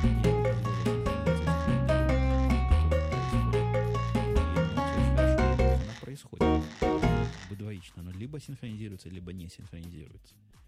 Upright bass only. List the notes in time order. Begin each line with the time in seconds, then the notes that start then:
0.03 A#1
1.05 D#2
1.67 C2
2.70 D#2
3.12 C2
3.32 A#1
4.35 D#2
4.97 C2
5.38 C2
5.59 C2
6.40 D#2
6.82 D#2
7.03 A#1